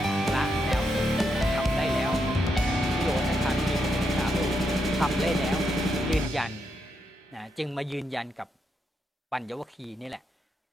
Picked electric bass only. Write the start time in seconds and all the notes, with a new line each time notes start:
0.04 G2
0.28 G1
0.51 E1
0.73 D1
0.97 D1
1.20 D1
1.65 C1
1.89 C2
2.12 G1
2.34 C1
2.57 B0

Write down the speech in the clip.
ละแล้วนะทำได้แล้วนะนิโรธคามินีปฏิปทาพระองค์ทำได้แล้วยืนยันนะจึงมายืนยันกับปัญญวคีนี่แหละ